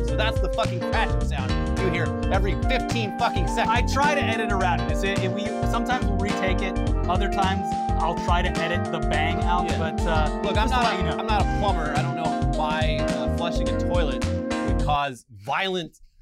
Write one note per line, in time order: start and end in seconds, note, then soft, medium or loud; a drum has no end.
0.00 0.11 A#4 medium
0.07 0.28 A#1 loud
0.07 0.34 D4 medium
0.07 0.34 A4 medium
0.07 0.34 C5 medium
0.07 0.93 C5 medium
0.07 closed hi-hat medium
0.36 kick medium
0.36 closed hi-hat medium
0.53 muted fingered electric bass stroke soft
0.53 closed hi-hat medium
0.64 0.77 A#2 loud
0.64 snare loud
0.64 clap medium
0.64 closed hi-hat medium
0.81 0.89 A#3 medium
0.81 0.90 D4 medium
0.81 0.90 A4 medium
0.81 0.90 C5 loud
0.92 1.21 A#3 medium
0.92 1.12 D4 medium
0.92 1.21 D4 medium
0.92 1.12 A4 medium
0.92 1.21 A4 medium
0.92 1.12 C5 medium
0.92 1.21 D5 loud
0.92 muted fingered electric bass stroke medium
0.92 kick medium
0.92 open hi-hat medium
1.10 1.18 A#2 medium
1.10 kick medium
1.10 closed hi-hat medium
1.21 1.34 C2 loud
1.21 closed hi-hat medium
1.38 1.46 G2 medium
1.38 1.53 D#4 medium
1.38 1.53 A#4 medium
1.38 1.53 C5 medium
1.38 snare medium
1.49 1.62 D#2 medium
1.49 1.77 A#3 loud
1.49 1.78 D#4 medium
1.49 1.78 G4 medium
1.49 1.78 C5 loud
1.49 kick medium
1.49 closed hi-hat medium
1.66 1.74 C2 medium
1.66 closed hi-hat medium
1.77 1.90 A#1 loud
1.77 2.25 A#3 medium
1.77 2.26 D4 medium
1.77 2.26 A4 medium
1.77 2.26 C5 loud
1.77 clap loud
1.77 closed hi-hat medium
1.77 high tom medium
1.94 2.03 A#2 loud
1.94 2.09 D4 medium
1.94 2.09 A4 medium
1.94 2.10 C5 medium
1.94 mid tom medium
2.06 closed hi-hat medium
2.06 mid tom medium
2.22 2.31 A1 medium
2.22 2.32 D4 medium
2.22 2.38 A4 medium
2.22 2.33 C5 medium
2.22 closed hi-hat soft
2.22 floor tom medium
2.34 2.55 A#1 loud
2.34 2.53 D4 medium
2.34 2.54 G4 medium
2.34 2.54 C5 loud
2.34 kick loud
2.34 closed hi-hat medium
2.51 3.12 A#3 medium
2.51 3.12 D4 medium
2.51 3.13 G4 medium
2.51 3.13 C5 medium
2.62 2.93 F5 medium
2.62 kick medium
2.62 closed hi-hat medium
2.79 2.94 D4 medium
2.79 2.94 G4 medium
2.79 2.94 C5 medium
2.79 muted fingered electric bass stroke soft
2.79 closed hi-hat medium
2.91 3.03 A#2 loud
2.91 3.49 G5 loud
2.91 snare loud
2.91 clap medium
2.91 closed hi-hat medium
3.19 muted fingered electric bass stroke soft
3.19 snare medium
3.19 clap medium
3.19 open hi-hat medium
3.35 3.44 A#2 loud
3.35 3.85 A#3 medium
3.35 3.85 D4 medium
3.35 3.85 G4 medium
3.35 3.85 C5 medium
3.35 kick loud
3.35 closed hi-hat medium
3.48 3.95 A5 loud
3.48 closed hi-hat medium
3.65 muted fingered electric bass stroke soft
3.65 snare medium
3.76 3.96 F2 medium
3.76 kick loud
3.76 closed hi-hat medium
3.92 4.07 D4 medium
3.92 4.08 G4 medium
3.92 4.08 C5 medium
3.92 4.35 G5 loud
3.92 closed hi-hat medium
4.03 4.57 A#3 medium
4.03 4.57 D4 medium
4.03 4.57 G4 medium
4.03 4.57 D5 medium
4.03 muted fingered electric bass stroke soft
4.03 snare loud
4.03 clap medium
4.03 closed hi-hat medium
4.21 4.29 G2 medium
4.32 4.91 F5 loud
4.32 closed hi-hat medium
4.50 4.58 A1 medium
4.50 closed hi-hat medium
4.60 4.81 A#1 loud
4.60 4.87 D4 medium
4.60 4.87 G4 medium
4.60 4.87 C5 loud
4.60 closed hi-hat medium
4.77 5.39 A#3 medium
4.77 5.39 D4 medium
4.77 5.39 G4 medium
4.77 5.39 C5 medium
4.89 5.48 D5 medium
4.89 kick medium
4.89 closed hi-hat medium
5.06 muted fingered electric bass stroke soft
5.06 closed hi-hat medium
5.17 5.30 A#2 loud
5.17 snare loud
5.17 clap medium
5.17 clap loud
5.17 closed hi-hat medium
5.45 5.65 D4 medium
5.45 5.65 G4 medium
5.45 5.65 C5 medium
5.45 6.59 F5 loud
5.45 muted fingered electric bass stroke medium
5.45 open hi-hat medium
5.62 5.71 A#2 medium
5.62 6.11 A#3 medium
5.62 6.12 D4 medium
5.62 6.12 G4 medium
5.62 6.12 C5 medium
5.62 kick medium
5.62 closed hi-hat medium
5.74 closed hi-hat medium
5.90 6.06 D4 medium
5.90 6.06 G4 medium
5.90 6.06 C5 medium
5.90 muted fingered electric bass stroke soft
5.90 snare medium
6.02 6.23 F2 medium
6.02 kick loud
6.02 closed hi-hat medium
6.20 closed hi-hat medium
6.30 6.83 A#3 loud
6.30 6.83 D4 medium
6.30 6.83 G4 loud
6.30 6.84 C5 loud
6.30 muted fingered electric bass stroke soft
6.30 snare loud
6.30 clap medium
6.30 closed hi-hat medium
6.47 6.56 G2 medium
6.47 6.62 D4 medium
6.47 6.62 G4 medium
6.47 6.62 C5 medium
6.47 kick medium
6.59 closed hi-hat medium
6.75 6.84 G1 medium
6.75 6.90 D4 medium
6.75 6.86 G4 medium
6.75 6.91 C5 medium
6.75 closed hi-hat medium
6.86 7.07 F1 loud
6.86 7.06 D#4 medium
6.86 7.06 G4 medium
6.86 7.07 A4 loud
6.86 kick loud
6.86 closed hi-hat medium
7.04 7.65 A3 medium
7.04 7.65 F4 medium
7.04 7.65 G4 medium
7.04 7.65 D#5 medium
7.15 7.46 F5 medium
7.15 kick medium
7.15 closed hi-hat medium
7.32 7.47 D#4 medium
7.32 7.47 G4 medium
7.32 7.47 A4 medium
7.32 muted fingered electric bass stroke soft
7.32 closed hi-hat medium
7.43 7.56 F2 loud
7.43 8.03 G5 loud
7.43 snare loud
7.43 clap medium
7.43 closed hi-hat medium
7.72 muted fingered electric bass stroke soft
7.72 snare medium
7.72 clap medium
7.72 open hi-hat medium
7.89 7.97 F2 loud
7.89 8.38 A3 medium
7.89 8.38 F4 medium
7.89 8.38 G4 medium
7.89 8.38 D#5 medium
7.89 kick medium
7.89 closed hi-hat medium
8.00 8.48 A5 loud
8.00 closed hi-hat medium
8.17 muted fingered electric bass stroke medium
8.17 snare medium
8.28 8.49 C2 loud
8.28 kick loud
8.28 closed hi-hat medium
8.45 8.60 D#4 medium
8.45 8.60 G4 medium
8.45 8.60 A4 medium
8.45 8.87 G5 loud
8.45 closed hi-hat medium
8.56 9.09 A3 medium
8.56 9.10 F4 medium
8.56 9.10 G4 medium
8.56 9.10 D#5 loud
8.56 snare loud
8.56 clap medium
8.56 closed hi-hat medium
8.74 8.82 G2 loud
8.85 9.44 F5 loud
8.85 closed hi-hat medium
9.02 9.10 G1 medium
9.02 closed hi-hat soft
9.13 9.34 F1 loud
9.13 9.40 D#4 medium
9.13 9.40 G4 medium
9.13 9.40 A4 loud
9.13 closed hi-hat medium
9.13 tambourine medium
9.30 9.36 G#3 medium
9.30 9.92 F4 medium
9.30 9.92 G4 medium
9.30 9.92 F5 medium
9.37 9.95 A3 medium
9.42 10.02 G5 loud
9.42 kick medium
9.42 closed hi-hat medium
9.42 tambourine medium
9.59 muted fingered electric bass stroke soft
9.59 closed hi-hat medium
9.70 9.83 F2 loud
9.70 snare loud
9.70 clap medium
9.70 clap loud
9.70 closed hi-hat medium
9.70 tambourine medium
9.98 10.18 D#4 medium
9.98 10.18 G4 medium
9.98 10.18 A4 medium
9.98 11.12 A5 loud
9.98 muted fingered electric bass stroke medium
9.98 kick medium
9.98 open hi-hat medium
9.98 tambourine medium
10.15 10.24 F2 medium
10.15 10.64 A3 medium
10.15 10.64 F4 medium
10.15 10.65 G4 medium
10.15 10.65 D#5 medium
10.15 kick loud
10.15 closed hi-hat medium
10.26 closed hi-hat medium
10.26 tambourine medium
10.43 10.58 D#4 medium
10.43 10.59 G4 medium
10.43 10.59 A4 medium
10.43 muted fingered electric bass stroke medium
10.43 snare medium
10.55 10.76 C2 medium
10.55 kick loud
10.55 closed hi-hat medium
10.55 tambourine medium
10.72 closed hi-hat medium
10.83 11.36 A3 loud
10.83 11.36 F4 loud
10.83 11.36 G4 loud
10.83 11.37 D#5 loud
10.83 snare loud
10.83 clap loud
10.83 clap medium
10.83 closed hi-hat medium
10.83 tambourine medium
11.00 11.09 D#2 medium
11.00 11.15 D#4 medium
11.00 11.15 G4 medium
11.00 11.15 A4 medium
11.11 closed hi-hat medium
11.28 11.37 A#1 medium
11.28 11.38 D#4 medium
11.28 11.44 G4 medium
11.28 11.44 A4 medium
11.28 closed hi-hat medium
11.39 11.60 C2 loud
11.39 12.03 A#3 medium
11.39 11.59 C4 medium
11.39 12.03 C4 medium
11.39 11.59 D#4 medium
11.39 12.03 D#4 medium
11.39 12.04 G4 medium
11.39 11.59 A#4 loud
11.39 12.04 C5 medium
11.39 11.72 G5 loud
11.39 kick loud
11.39 closed hi-hat medium
11.39 crash loud
11.39 tambourine medium
11.68 12.56 F5 loud
11.68 kick medium
11.68 closed hi-hat medium
11.68 tambourine medium
11.85 12.00 C4 medium
11.85 12.00 D#4 medium
11.85 12.00 A#4 medium
11.85 muted fingered electric bass stroke soft
11.85 closed hi-hat medium
11.96 12.09 C3 loud
11.96 snare loud
11.96 clap medium
11.96 closed hi-hat medium
11.96 tambourine medium
12.24 12.77 A#3 medium
12.24 12.78 C4 medium
12.24 12.78 D#4 medium
12.24 12.78 G4 medium
12.24 12.33 A#4 medium
12.24 muted fingered electric bass stroke medium
12.24 snare medium
12.24 open hi-hat medium
12.24 tambourine medium
12.32 12.81 C5 medium
12.42 12.50 C3 medium
12.42 kick loud
12.42 closed hi-hat medium
12.53 13.58 D#5 loud
12.53 closed hi-hat medium
12.53 tambourine medium
12.70 muted fingered electric bass stroke soft
12.70 snare medium
12.81 13.02 G1 loud
12.81 kick loud
12.81 closed hi-hat medium
12.81 tambourine medium
12.98 13.47 A#3 medium
12.98 13.13 C4 medium
12.98 13.47 C4 medium
12.98 13.13 D#4 medium
12.98 13.48 D#4 medium
12.98 13.48 G4 medium
12.98 13.14 A#4 medium
12.98 13.48 C5 medium
12.98 closed hi-hat medium
13.09 muted fingered electric bass stroke medium
13.09 snare loud
13.09 clap medium
13.09 closed hi-hat medium
13.09 tambourine medium
13.27 13.35 D#2 medium
13.38 closed hi-hat medium
13.55 13.63 G1 medium
13.55 14.96 C5 loud
13.55 closed hi-hat medium
13.66 13.87 F1 loud
13.66 13.74 A3 medium
13.66 14.30 C4 medium
13.66 13.93 D#4 medium
13.66 14.30 D#4 medium
13.66 13.93 F4 medium
13.66 14.30 F4 medium
13.66 13.93 A#4 loud
13.66 14.30 C5 medium
13.66 closed hi-hat medium
13.66 tambourine medium
13.72 14.33 A#3 medium
13.94 kick medium
13.94 closed hi-hat medium
13.94 tambourine medium
14.12 muted fingered electric bass stroke soft
14.12 closed hi-hat medium
14.23 14.35 F2 loud
14.23 snare loud
14.23 clap loud
14.23 closed hi-hat medium
14.23 tambourine medium
14.50 14.79 A#3 medium
14.50 14.79 C4 medium
14.50 14.70 D#4 medium
14.50 14.79 D#4 medium
14.50 14.71 F4 medium
14.50 14.80 F4 medium
14.50 14.71 A#4 medium
14.50 14.80 C5 loud
14.50 muted fingered electric bass stroke medium
14.50 open hi-hat medium
14.50 tambourine medium
14.68 14.76 F2 loud
14.68 kick medium
14.68 closed hi-hat medium
14.79 14.92 G1 loud
14.79 closed hi-hat medium
14.79 tambourine medium